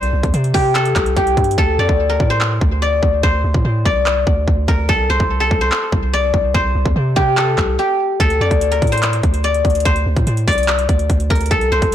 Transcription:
Already playing: 808-style bass C2, guzheng A4 C5 D5
0.03 closed hi-hat
0.13 808-style bass C2
0.23 808-style bass E2, kick, closed hi-hat
0.34 808-style bass C3, closed hi-hat
0.44 closed hi-hat
0.54 808-style bass C3, guzheng G4, kick, open hi-hat
0.75 guzheng A4, clap, closed hi-hat
0.85 closed hi-hat
0.96 808-style bass C2, kick, clap, closed hi-hat
1.06 closed hi-hat
1.17 808-style bass C2, guzheng G4, kick, closed hi-hat
1.27 closed hi-hat
1.37 808-style bass G2, kick, closed hi-hat
1.44 closed hi-hat
1.51 closed hi-hat
1.58 808-style bass D2, guzheng A4, kick
1.79 808-style bass F2, guzheng D5
1.89 808-style bass D2, kick
2.09 guzheng A#4
2.20 808-style bass A2, kick
2.30 guzheng C5
2.41 clap
2.61 808-style bass D2, kick
2.82 guzheng D5
3.03 808-style bass D2, kick
3.23 808-style bass D2, guzheng C5, kick
3.44 808-style bass D2
3.54 808-style bass A2, kick
3.65 808-style bass A2
3.85 808-style bass C2, guzheng D5, kick
4.06 clap
4.27 808-style bass D2, kick
4.48 808-style bass D2, kick
4.68 808-style bass D2, guzheng A#4, kick
4.89 808-style bass C2, guzheng A4, kick
5.10 808-style bass C2, guzheng C5
5.20 808-style bass C2, kick
5.40 guzheng A4
5.51 808-style bass C2, kick
5.61 guzheng C5
5.72 clap
5.92 808-style bass C2, kick
6.13 guzheng D5
6.34 808-style bass C2, kick
6.54 808-style bass C2, guzheng C5, kick
6.75 808-style bass C2
6.85 808-style bass E2, kick
6.96 808-style bass C3
7.16 808-style bass C3, guzheng G4, kick
7.37 guzheng A4, clap
7.58 808-style bass C2, kick, clap
7.79 guzheng G4
8.20 808-style bass D2, guzheng A4, kick, closed hi-hat
8.30 closed hi-hat
8.41 808-style bass F2, guzheng D5
8.51 808-style bass D2, kick, closed hi-hat
8.61 closed hi-hat
8.71 guzheng A#4, closed hi-hat
8.82 808-style bass A2, kick, closed hi-hat
8.87 closed hi-hat
8.92 guzheng C5, closed hi-hat
8.98 closed hi-hat
9.03 clap, closed hi-hat
9.13 closed hi-hat
9.23 808-style bass D2, kick, closed hi-hat
9.34 closed hi-hat
9.44 guzheng D5, closed hi-hat
9.54 closed hi-hat
9.65 808-style bass D2, kick, closed hi-hat
9.70 closed hi-hat
9.75 closed hi-hat
9.80 closed hi-hat
9.85 808-style bass D2, guzheng C5, kick, closed hi-hat
9.96 closed hi-hat
10.06 808-style bass D2
10.17 808-style bass A2, kick, closed hi-hat
10.27 808-style bass A2, closed hi-hat
10.37 closed hi-hat
10.48 808-style bass C2, guzheng D5, kick, closed hi-hat, open hi-hat
10.53 closed hi-hat
10.58 closed hi-hat
10.63 closed hi-hat
10.68 clap, closed hi-hat
10.79 closed hi-hat
10.89 808-style bass D2, kick, closed hi-hat
10.99 closed hi-hat
11.10 808-style bass D2, kick, closed hi-hat
11.20 closed hi-hat
11.30 808-style bass D2, guzheng A#4, kick, closed hi-hat
11.35 closed hi-hat
11.41 closed hi-hat
11.46 closed hi-hat
11.51 808-style bass C2, guzheng A4, kick, closed hi-hat
11.61 closed hi-hat
11.72 808-style bass C2, guzheng C5
11.82 808-style bass C2, kick, closed hi-hat

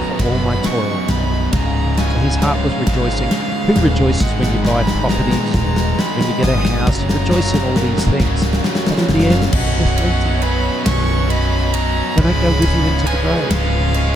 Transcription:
Already playing: overdriven electric guitar B1 F#2 B2, clean electric guitar B1 B2 C#4, string section B3 F#4 C#5 D#5, vibraphone B4, violin A#5
0.19 fingered electric bass F#1, overdriven electric guitar B1 F#2 B2, clean electric guitar F#3, violin B5, kick, snare, ride
0.63 overdriven electric guitar B1 F#2 B2, clean electric guitar F#2, violin C#6, snare, ride
1.08 fingered electric bass B0, clean electric guitar B2, violin B5, snare, ride
1.52 fingered electric bass C#1, overdriven electric guitar C#2 G#2 C#3, clean electric guitar C#2, string section C#4 G#4 B4 F5, vibraphone F5, violin A#5, kick, snare, ride
1.96 overdriven electric guitar C#2 G#2 C#3, clean electric guitar C#4, violin G#5, snare, ride
2.41 overdriven electric guitar C#2 G#2 C#3, clean electric guitar F3, vibraphone C#5, violin F5, snare, ride
2.86 fingered electric bass G#1, overdriven electric guitar C#2 G#2 C#3, clean electric guitar G#3, kick, snare, ride
3.31 overdriven electric guitar C#2 G#2 C#3, clean electric guitar C#3, vibraphone F5, snare, ride
3.76 fingered electric bass D#1, clean electric guitar F3, snare, ride
4.20 fingered electric bass G#1, overdriven electric guitar G#2 D#3 G#3, clean electric guitar G#2, string section G#3 F#5, vibraphone D#5, violin F#5, kick, snare
4.43 snare
4.64 overdriven electric guitar G#2 D#3 G#3, clean electric guitar G#4, violin B5, snare
4.87 snare
5.09 overdriven electric guitar G#2 D#3 G#3, clean electric guitar B3, vibraphone B4, violin A#5, snare
5.31 snare
5.53 fingered electric bass D#1, overdriven electric guitar G#2 D#3 G#3, clean electric guitar D#4, violin A#5, kick, snare
5.76 snare
5.98 overdriven electric guitar G#2 D#3 G#3, clean electric guitar G#3, vibraphone D#5, violin B5, snare
6.21 snare
6.42 fingered electric bass G#1, clean electric guitar B3, violin D#6, snare
6.65 snare
6.86 fingered electric bass F#1, overdriven electric guitar F#2 C#3 F#3, clean electric guitar F#2, string section F#3 F#4 A#4 F5, vibraphone C#5, violin A#5, kick, snare
7.09 snare
7.31 overdriven electric guitar F#2 C#3 F#3, clean electric guitar F#4, snare
7.54 snare
7.75 overdriven electric guitar F#2 C#3 F#3, clean electric guitar A#3, vibraphone A#4, snare
7.98 snare
8.19 fingered electric bass C#1, overdriven electric guitar F#2 C#3 F#3, clean electric guitar C#4, kick, snare
8.42 snare
8.53 snare
8.63 overdriven electric guitar F#2 C#3 F#3, clean electric guitar F#3, vibraphone C#5, snare
8.75 snare
8.87 snare
8.98 snare
9.08 fingered electric bass F#1, clean electric guitar A#3, violin F5, snare
9.19 snare
9.30 snare
9.42 snare
9.52 fingered electric bass B0, overdriven electric guitar B1 F#2 B2 F#3 C#4, string section B3 F#4 C#5 D#5, vibraphone D#5, violin F#5, kick, crash
9.96 overdriven electric guitar B2 F#3 C#4, ride
10.39 overdriven electric guitar F#2 B2 F#3 C#4, vibraphone B4, violin B5, ride
10.84 fingered electric bass B0, overdriven electric guitar B1 F#2 B2 F#3 C#4, violin C#6, snare, ride
11.28 overdriven electric guitar F#2 B2 F#3 C#4, vibraphone D#5, violin B5, ride
11.72 distorted electric guitar B2 F#3 C#4, violin A#5, ride
12.16 fingered electric bass C#1, overdriven electric guitar C#2 G#2 C#3 F3 G#3 C#4, string section C#4 G#4 B4 F5, vibraphone C#5, violin B5, kick, ride
12.61 overdriven electric guitar C#3 F3 G#3 C#4, ride
13.05 overdriven electric guitar C#3 F3 G#3 C#4, vibraphone B4, violin G#5, ride
13.48 fingered electric bass C#1, overdriven electric guitar C#2 G#2 C#3 F3 G#3 C#4, violin F5, snare, ride
13.93 overdriven electric guitar C#3 F3 G#3 C#4, vibraphone D#5, ride

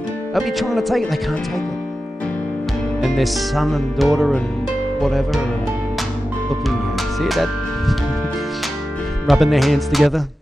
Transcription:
0.04 steel-string acoustic guitar A3 C4 A4, nylon-string guitar D4
0.40 nylon-string guitar C4
0.56 steel-string acoustic guitar A3 C4 D#4 A4
1.02 steel-string acoustic guitar A3 C4 D#4 A4
1.35 steel-string acoustic guitar G2 D3 F3 A#3 D4 G4
1.53 steel-string acoustic guitar F3 A#3 D4 G4
2.20 steel-string acoustic guitar G2 D3 F3 A#3 D4 G4
2.67 upright bass G1, steel-string acoustic guitar G2 D3 G3 A#3 D4 A4, felt piano A#3 A4 G5, nylon-string guitar D4, kick
3.01 steel-string acoustic guitar G3 A#3 D4 A4, nylon-string guitar F4
3.36 nylon-string guitar G4
3.68 steel-string acoustic guitar G3 A#3 D4
4.00 upright bass G1, felt piano A#3 G5 A5, nylon-string guitar A#4, kick
4.34 steel-string acoustic guitar G3 A#3 D4
4.67 steel-string acoustic guitar G3 A#3 D4 A4, nylon-string guitar C5
5.00 upright bass F1, steel-string acoustic guitar G3 A#3 D4 A4
5.33 upright bass G1, steel-string acoustic guitar G2 D3 G3 A#3 D4, felt piano A#3 F5 A5, nylon-string guitar A#4, kick
5.66 steel-string acoustic guitar G3 A#3 D4 A4, nylon-string guitar A4
5.99 upright bass G1, clap
6.32 steel-string acoustic guitar G3 A#3 D4 A4, glockenspiel C6
6.65 upright bass G1, felt piano A#3 A4 F5, glockenspiel D6, kick
6.98 steel-string acoustic guitar G3 A#3 D4 A4, glockenspiel F6, clap
7.31 steel-string acoustic guitar G3 A#3 D4 A4, glockenspiel G6, clap
7.64 steel-string acoustic guitar G3 A#3 D4 A4
7.97 upright bass D2, steel-string acoustic guitar D3 F3 D4 F4 A4, felt piano D4 A4 F5, nylon-string guitar D4, kick
8.30 steel-string acoustic guitar F3 D4 F4 A4, nylon-string guitar F4
8.64 nylon-string guitar G4, clap
8.96 steel-string acoustic guitar F3 D4 F4 A4
9.29 upright bass D2, felt piano D4 A4 F5, nylon-string guitar A4, kick
9.61 steel-string acoustic guitar F3 D4 F4 A4, clap
9.95 steel-string acoustic guitar F3 D4 F4 A4, nylon-string guitar A4, clap

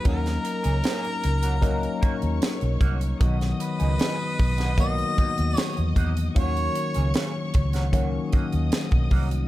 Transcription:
0.04 fingered electric bass D#2, tine electric piano F#3 A#3 C#4 D#4 A#4, clean electric guitar A#3 C#4 F#4, string section A#4 A#5, kick, closed hi-hat
0.08 harmonica A#4
0.26 snare, closed hi-hat
0.44 muted clean electric guitar stroke, closed hi-hat
0.63 fingered electric bass C#2, clean electric guitar A#3 C#4 G#4, closed hi-hat
0.83 clean electric guitar A#3 C#4 G#4, snare, closed hi-hat
1.04 closed hi-hat
1.24 fingered electric bass C#2, muted clean electric guitar stroke, closed hi-hat
1.43 clean electric guitar A#3 C#4 F#4, closed hi-hat
1.62 tine electric piano F#3 A#3 C#4 D#4 A#4, clean electric guitar A#3 C#4 F#4, kick, closed hi-hat
1.82 muted clean electric guitar stroke, closed hi-hat
2.02 clean electric guitar A#3 C#4 F#4, string section C#5 C#6, muted fingered electric bass stroke, kick, closed hi-hat
2.22 fingered electric bass D#2, muted clean electric guitar stroke, closed hi-hat
2.42 snare, closed hi-hat
2.61 fingered electric bass B1, muted clean electric guitar stroke, closed hi-hat
2.81 fingered electric bass C2, clean electric guitar A#3 C#4 F#4, kick, closed hi-hat
3.01 closed hi-hat
3.20 fingered electric bass B1, tine electric piano D#3 F#3 B3 F#4, clean electric guitar A#3 D#4 F#4, string section D#5 D#6, kick, closed hi-hat
3.41 snare, closed hi-hat
3.60 harmonica B4, muted clean electric guitar stroke, closed hi-hat
3.79 fingered electric bass C#2, clean electric guitar A#3 D#4 G#4, closed hi-hat
3.99 clean electric guitar A#3 D#4 G#4, snare, closed hi-hat
4.39 fingered electric bass B1, muted clean electric guitar stroke, kick, open hi-hat
4.58 clean electric guitar A#3 D#4 F#4, snare, closed hi-hat
4.77 tine electric piano D#3 F#3 A#3 B3 F#4, clean electric guitar A#3 D#4 F#4, harmonica D#5, kick, closed hi-hat
4.98 closed hi-hat
5.18 clean electric guitar A#3 D#4 F#4, muted fingered electric bass stroke, kick, closed hi-hat
5.37 fingered electric bass D#2, muted clean electric guitar stroke, closed hi-hat
5.57 harmonica C#5, snare, closed hi-hat
5.76 fingered electric bass E2, muted clean electric guitar stroke, closed hi-hat
5.96 fingered electric bass E2, clean electric guitar A#3 D#4 F#4, kick, closed hi-hat
6.17 muted clean electric guitar stroke, closed hi-hat
6.35 fingered electric bass D#2, tine electric piano D#3 F#3 A#3 C#4 F4, clean electric guitar A#3 C#4 F#4, string section C#5 C#6, harmonica C#5, kick, closed hi-hat
6.44 tine electric piano F#4
6.57 closed hi-hat
6.75 muted clean electric guitar stroke, closed hi-hat
6.94 fingered electric bass C#2, clean electric guitar A#3 C#4 G#4, closed hi-hat
7.14 clean electric guitar A#3 C#4 G#4, snare, closed hi-hat
7.54 fingered electric bass C#2, muted clean electric guitar stroke, kick, closed hi-hat
7.73 clean electric guitar A#3 C#4 F#4, snare, closed hi-hat
7.92 tine electric piano D#3 F#3 A#3 C#4 F#4, clean electric guitar A#3 C#4 F#4, kick, closed hi-hat
8.32 clean electric guitar A#3 C#4 F#4, string section D#5 D#6, muted fingered electric bass stroke, kick, closed hi-hat
8.52 fingered electric bass D#2, muted clean electric guitar stroke, closed hi-hat
8.72 snare, closed hi-hat
8.91 fingered electric bass B1, muted clean electric guitar stroke, kick, closed hi-hat
9.11 fingered electric bass C2, clean electric guitar A#3 C#4 F#4, kick, open hi-hat
9.31 closed hi-hat

